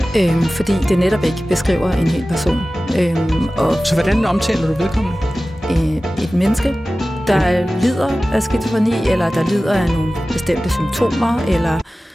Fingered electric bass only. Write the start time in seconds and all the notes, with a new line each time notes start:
0.01 G1
0.28 B1
0.42 F1
0.69 G1
0.82 C2
1.11 D2
1.24 B1
1.52 G1
1.65 G1
1.93 C2
2.06 D2
2.35 D2
2.47 D2
2.76 F2
2.90 E2
3.18 G2
3.29 G1
3.58 B1
3.71 F1
4.00 G1
4.12 C2
4.39 D2
4.53 B1
4.81 G1
4.94 G1
5.22 C2
5.35 D2
5.62 D2
5.76 D2
6.04 F2
6.18 E2
6.45 C#2
6.58 D2
6.86 F#2
7.00 C2
7.27 D2
7.40 G2
7.68 A2
7.81 F#2
8.09 D2
8.23 D2
8.50 G2
8.63 A2
8.91 A2
9.05 A2
9.33 C3
9.46 B2
9.74 A1
9.88 G1
10.15 B1
10.28 F1
10.56 D2
10.69 C2
10.97 G2
11.11 E2
11.38 E2
11.52 D2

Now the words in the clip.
Øhm, fordi det netop ikke beskriver en hel person. Øhm, og Så hvordan omtaler du vedkommende? Øh, et menneske, der lider af skizofreni, eller der lider af nogle bestemte symptomer, eller